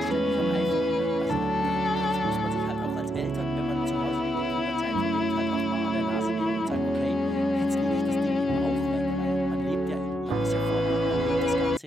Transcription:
Already playing: felt piano E2 C#4, cello E3, analog synth pad A3 E4 C#5, viola E4, violin G#4
0.10 cello G#3, viola C#4, felt piano E4, violin B4
0.39 felt piano E3, cello F#3
0.68 cello E3, viola C#4, felt piano E4
1.00 cello E3, felt piano C#4
1.29 felt piano D2, cello F#3, viola D4, analog synth pad F#4, violin A4
1.61 felt piano C#4
1.93 felt piano F#4
2.23 felt piano A2
2.54 felt piano F#4
2.85 felt piano C#4
3.13 felt piano C#2, analog synth pad B3 E4 C#5, cello B3, violin E4
3.75 felt piano C#4
4.34 felt piano E4 B4
4.93 felt piano F#2, analog synth pad F#3, cello A3
5.53 felt piano C#4
6.12 felt piano E4 A4
6.69 felt piano E2, cello G#3, violin C#4, analog synth pad G#4
7.28 felt piano C#4
7.88 felt piano E4 G#4
8.48 felt piano D2, cello F#3, analog synth pad F#4 C#5
9.09 felt piano C#4
9.70 felt piano F#4 A4
10.30 felt piano A1, cello E3, analog synth pad B3 E4 C#5, viola C#4, violin B4
10.50 felt piano B4
10.70 felt piano E4
10.90 felt piano C#4
11.11 felt piano E2
11.30 felt piano B4
11.50 felt piano C#5
11.69 felt piano B4

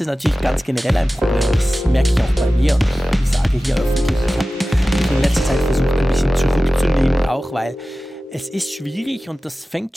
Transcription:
0.26 wobble bass F1, kick, snare
0.46 cross-stick
0.78 closed hi-hat
0.90 kick, snare
1.09 closed hi-hat
1.21 wobble bass G#1, tine electric piano F4 G4 A#4 C5
1.41 closed hi-hat
1.53 kick, snare
1.73 closed hi-hat
1.85 analog synth bass A#1
2.05 closed hi-hat
2.17 kick, snare
2.37 tine electric piano F4 G4 A#4 C5, closed hi-hat
2.69 closed hi-hat
2.81 wobble bass F1, kick, snare
3.13 analog synth bass F1, snare
3.33 closed hi-hat
3.45 kick, snare
3.65 closed hi-hat
3.77 tine electric piano D4 F4 G#4 C5, snare
3.96 closed hi-hat
4.08 wobble bass A#1, kick, snare
4.28 snare, closed hi-hat
4.40 snare
4.60 snare, closed hi-hat
4.72 analog synth bass A#1, kick, snare
4.77 snare
4.82 snare
4.87 snare
4.92 tine electric piano D4 F4 G#4 C5, snare, closed hi-hat
4.95 snare
4.98 snare
5.01 snare
5.04 wobble bass A#1, snare
5.24 analog synth bass A#1, snare, closed hi-hat
5.36 wobble bass F1, tine electric piano D#4 G4 A4 C5, snare, floor tom, open hi-hat

